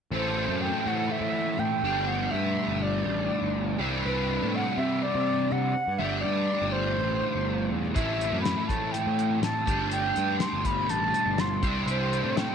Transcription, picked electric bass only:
0.11 A1
0.48 F#2
0.86 A2
1.21 A2
1.59 A2
1.83 G1
2.33 G2
2.68 G1
3.06 A1
3.42 G1
3.79 C2
4.05 C2
4.43 A2
4.77 C3
5.15 C3
5.52 C3
5.87 G2
6.00 G1
6.24 G2
6.61 G1
6.98 A1
7.35 G1
7.71 E2
7.96 A1
8.32 F#2
8.69 A2
9.07 A2
9.42 A2
9.67 G1
10.17 G2
10.53 G1
10.89 A1
11.26 G1
11.63 C2
11.87 C2
12.24 A2

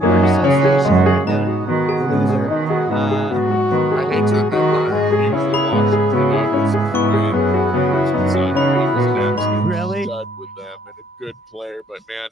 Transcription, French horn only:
0.03 D#4
0.44 C#4
0.85 C#4
1.26 D#4
1.68 F#4
2.09 C#4
2.49 D#4
2.70 F#4
2.91 D#4
3.31 F#4
4.11 G#4
4.52 F#4
4.92 G#4
5.33 E4
5.73 G#4
6.14 F#4
6.33 E4
6.93 E4
7.33 G#4
7.73 F#4
7.94 E4
8.15 D#4
8.35 C#4
8.56 D#4
8.76 E4
8.97 F#4
9.37 D#4

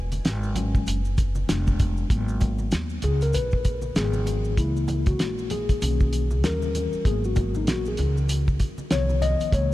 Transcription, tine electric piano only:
Already playing: B4 G#5
0.56 F#3 G#3 C#4
1.48 G#3 B3 D4
2.10 F#3 A#3 B3
3.04 G#4
3.23 A#4
3.34 B4
3.95 D#3 F3 B3 G#4
4.57 E3 G#3 A#3 E4
5.08 F#4
5.51 G#4
5.82 D#3 A#3 C#4
6.44 E3 G3 C#4 A#4
7.06 F#3 A#3 B3 G#4
7.26 F#4
7.57 D#4
7.69 F#4
7.88 G#4
8.91 D#3 F3 B3 C#5
9.22 D#5
9.53 E3 G#3 A#3 C#5

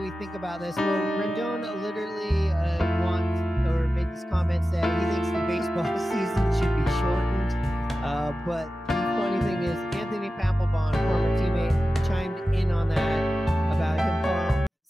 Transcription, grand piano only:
Already playing: D#3 G3 D4 D#4
0.77 G3 D4 D#4
2.80 A3 E4 F4
4.83 A3 E4 F4
5.34 E5
5.60 F4
5.85 G4 F5
6.10 A4
6.36 G4
6.61 F4
6.86 A#2 A#3 D4 A4
8.89 A#3 D4 F4
10.93 A2 A3 C#4 G4
12.96 A3 C#4 G4
13.47 A5
13.98 E5 G5
14.24 C#5
14.49 C#5

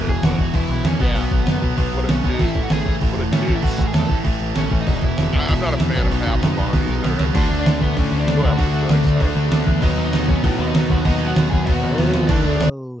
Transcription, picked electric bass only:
0.07 E1
0.23 E1
0.39 E1
0.54 E1
0.69 B1
0.84 E2
1.01 B1
1.16 B1
1.31 B1
1.47 F#2
1.62 B1
1.78 B1
1.94 B1
2.09 B1
2.24 B1
2.39 A1
2.55 A1
2.71 A1
2.86 A1
3.01 A1
3.17 E1
3.32 A2
3.48 A1
3.63 A1
3.79 A1
3.94 E2
4.09 A1
4.25 A1
4.41 A1
4.57 A1
4.72 A1
4.87 E1
5.03 E1
5.19 E1
5.34 E1
5.49 E1
5.66 B1
5.81 E2
5.96 B1
6.12 B1
6.27 B1
6.43 F#2
6.58 B1
6.73 B1
6.89 B1
7.04 B1
7.20 C#2
7.35 D2
7.50 D2
7.66 D2
7.97 A2
8.12 D2
8.27 D2
8.43 D2
8.59 D2
8.89 D2
9.05 D2
9.20 D2
9.36 D2
9.51 D2
9.66 E2
9.82 D#2
9.98 D#2
10.13 D#2
10.44 A2
10.59 D#2
10.75 D#2
10.90 D#2
11.06 D#2
11.37 D#2
11.52 D#2
11.67 D#2
11.84 D#2
11.99 D#2
12.14 D#2
12.29 D2
12.44 D2
12.60 D2

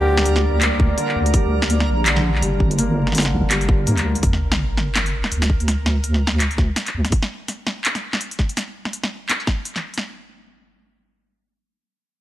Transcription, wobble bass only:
Already playing: D2
1.16 D2
1.88 A#1
2.42 G1
2.60 G1
3.32 A#1
3.43 G1
3.87 G2
3.97 D2
4.23 G1
5.32 D2
6.94 D2

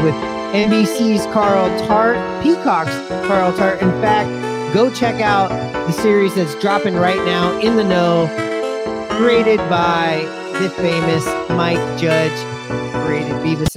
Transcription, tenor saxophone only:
0.70 E4
0.83 E4
0.94 C4
1.42 A3
2.86 C#4
3.23 F#4
3.58 F#4
4.06 A4
4.19 A4
4.43 A4
6.70 D4
7.07 G4
7.42 G4
8.38 E4
8.51 E4
8.62 C4
9.10 A3
10.54 C#4
10.91 F#4
11.26 F#4
11.74 A4
11.87 A4
12.11 A4

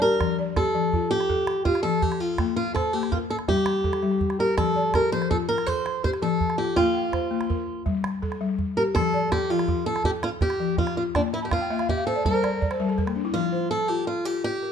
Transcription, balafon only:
0.02 G4
0.20 F3
0.38 D5
0.56 G4
0.75 F3
0.93 F4
1.30 A4
1.66 G4
1.84 F3
2.20 F4
2.39 A#3
2.75 C5
2.94 A#3
3.12 A#4
3.48 G3
3.84 A4
4.03 G3
4.39 G4
4.57 F3
4.76 D5
4.94 G4
5.12 F3
5.30 F4
5.67 A4
6.03 G4
6.22 F3
6.58 F4
6.76 A#3
6.94 G5
7.12 C5
7.31 A#3
7.50 A#4
7.86 G3
8.22 A4
8.41 G3
8.77 G4
8.96 F3
9.14 D5
9.32 G4
9.51 F3
9.68 F4
10.05 A4
10.42 G4
10.60 F3
10.97 F4
11.15 A#3
11.42 A5
11.51 F5
11.61 G5
11.70 A#3 E5
11.80 F5
11.89 E5
11.98 F5
12.07 C5
12.16 D5
12.25 G3 A#4
12.34 C5
12.43 D5
12.52 A#4
12.61 D5
12.71 C5
12.80 G3 A#4
12.89 A4
12.98 A#4
13.07 A#3
13.16 D4
13.25 E4
13.34 F3
13.52 C5
13.89 F4
14.25 F4
14.63 A#4

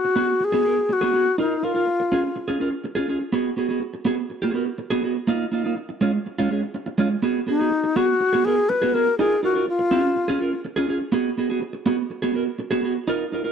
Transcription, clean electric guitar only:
0.05 muted clean electric guitar stroke
0.16 B3 F#4 G#4
0.28 muted clean electric guitar stroke
0.40 muted clean electric guitar stroke
0.52 B3 F#4 G#4
0.65 B3 F#4 A#4
0.77 muted clean electric guitar stroke
0.89 muted clean electric guitar stroke
1.01 B3 F#4 G#4
1.13 B3 F#4 G#4
1.26 muted clean electric guitar stroke
1.38 D#4 F4 A#4
1.63 D#4 F4 A#4
1.75 D#4 F4 A#4
1.87 muted clean electric guitar stroke
2.00 muted clean electric guitar stroke
2.12 C#4 F4 G#4
2.24 muted clean electric guitar stroke
2.36 muted clean electric guitar stroke
2.48 C#4 F4 G#4
2.60 C#4 F4 A#4
2.71 muted clean electric guitar stroke
2.84 muted clean electric guitar stroke
2.95 C#4 F4 G#4
3.08 C#4 F4 G#4
3.20 muted clean electric guitar stroke
3.32 B3 F#4 G#4
3.57 B3 F#4 G#4
3.69 B3 F#4 G#4
3.82 muted clean electric guitar stroke
3.94 muted clean electric guitar stroke
4.05 B3 F#4 G#4
4.18 muted clean electric guitar stroke
4.30 muted clean electric guitar stroke
4.42 B3 F#4 G#4
4.54 B3 F#4 A#4
4.66 muted clean electric guitar stroke
4.78 muted clean electric guitar stroke
4.90 B3 F#4 G#4
5.03 B3 F#4 G#4
5.15 muted clean electric guitar stroke
5.27 A#3 D#4 F4
5.52 A#3 D#4 F4
5.64 A#3 D#4 F4
5.77 muted clean electric guitar stroke
5.89 muted clean electric guitar stroke
6.01 G#3 C#4 F4
6.14 muted clean electric guitar stroke
6.26 muted clean electric guitar stroke
6.38 G#3 C#4 F4
6.50 G#3 C#4 G#4
6.63 muted clean electric guitar stroke
6.74 muted clean electric guitar stroke
6.86 muted clean electric guitar stroke
6.98 G#3 C#4 F4
7.11 muted clean electric guitar stroke
7.22 B3 F#4 G#4
7.47 B3 F#4 G#4
7.60 B3 F#4 G#4
7.71 muted clean electric guitar stroke
7.84 muted clean electric guitar stroke
7.96 B3 F#4 G#4
8.08 muted clean electric guitar stroke
8.20 muted clean electric guitar stroke
8.33 B3 F#4 G#4
8.45 B3 F#4 A#4
8.58 muted clean electric guitar stroke
8.70 muted clean electric guitar stroke
8.82 B3 F#4 G#4
8.94 B3 F#4 G#4
9.07 muted clean electric guitar stroke
9.19 D#4 F4 A#4
9.43 D#4 F4 A#4
9.55 D#4 F4 A#4
9.68 muted clean electric guitar stroke
9.79 muted clean electric guitar stroke
9.91 C#4 F4 G#4
10.04 muted clean electric guitar stroke
10.16 muted clean electric guitar stroke
10.28 C#4 F4 G#4
10.41 C#4 F4 A#4
10.53 muted clean electric guitar stroke
10.65 muted clean electric guitar stroke
10.76 C#4 F4 G#4
10.88 C#4 F4 G#4
11.01 muted clean electric guitar stroke
11.12 B3 F#4 G#4
11.38 B3 F#4 G#4
11.50 B3 F#4 G#4
11.62 muted clean electric guitar stroke
11.73 muted clean electric guitar stroke
11.86 B3 F#4 G#4
11.98 muted clean electric guitar stroke
12.10 muted clean electric guitar stroke
12.22 B3 F#4 G#4
12.34 B3 F#4 A#4
12.46 muted clean electric guitar stroke
12.59 muted clean electric guitar stroke
12.71 B3 F#4 G#4
12.83 B3 F#4 G#4
12.96 muted clean electric guitar stroke
13.07 D#4 F4 A#4
13.32 D#4 F4 A#4
13.44 D#4 F4 A#4

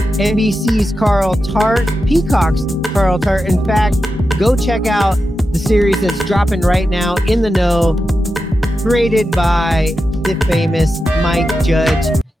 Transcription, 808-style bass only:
0.00 G#1
0.68 G1
1.07 G#1
1.33 G#1
1.76 G1
2.03 D#1
2.30 A#1
2.41 C2
2.84 D#2
3.23 D#2
3.49 C2
3.92 G1
4.19 C2
4.46 G#1
4.58 A#1
5.00 C2
5.39 C2
5.66 A#1
6.09 G#1
6.36 C2
6.63 D#1
6.74 F1
7.17 G1
7.55 G1
7.82 F1
8.25 D#1
8.52 G1
8.63 G#1
9.33 G#1
9.71 A#1
9.98 A#1
10.41 G#1
10.52 G#2
10.79 G#1
11.06 C2
11.49 D#2
11.88 D#2
12.14 C2

